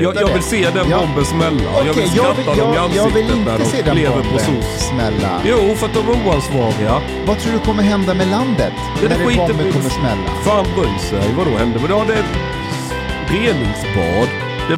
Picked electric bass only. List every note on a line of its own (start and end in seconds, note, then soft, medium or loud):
0.26 0.51 C2 medium
0.55 0.63 G2 medium
0.65 0.81 C3 medium
0.83 1.16 C2 medium
1.21 1.53 E2 medium
1.59 1.99 G1 medium
2.07 2.14 D2 medium
2.16 2.32 G2 medium
2.34 2.67 B2 medium
2.72 3.05 B1 medium
3.10 3.26 B1 medium
3.29 3.53 C2 loud
3.58 3.66 G2 medium
3.67 3.83 C3 medium
3.86 4.18 C2 medium
4.24 4.56 E2 medium
4.62 4.78 G1 medium
4.81 5.05 F1 medium
5.09 5.17 C2 medium
5.18 5.35 F2 medium
5.38 5.70 F1 medium
5.75 6.08 A1 medium
6.13 6.30 B1 medium
6.32 6.56 C2 loud
6.61 6.69 G2 medium
6.71 6.87 C3 medium
6.89 7.21 C2 medium
7.27 7.59 E2 medium
7.64 8.05 G1 medium
8.12 8.20 D2 medium
8.21 8.37 G2 medium
8.40 8.72 B2 medium
8.77 9.09 B1 medium
9.14 9.31 B1 medium
9.34 9.58 C2 loud
9.62 9.70 G2 medium
9.71 9.87 C3 medium
9.90 10.22 C2 medium
10.28 10.60 E2 medium
10.65 10.81 G1 medium
10.84 11.08 F1 medium
11.12 11.20 C2 medium
11.21 11.37 F2 medium
11.40 11.72 F1 medium
11.77 12.09 A1 medium
12.15 12.31 B1 medium
12.34 12.58 C2 medium
12.62 12.70 G2 medium
12.71 12.87 C3 medium
12.89 13.22 C2 medium
13.28 13.60 E2 medium
13.65 14.05 G1 medium
14.12 14.20 D2 medium
14.21 14.37 G2 medium
14.40 14.72 B2 medium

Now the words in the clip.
jag, jag det. vill se den Ja. bomben smälla. jag Okej, vill skratta dem i jag, ansiktet jag när de den lever på SOS. smälla. Jo, för att de är oansvariga. Vad tror du kommer hända med landet Ja, när det skiter- bomben kommer smälla? Fan bryr sig. Vadå händer? Men Ja, det är ett reningsbad. Det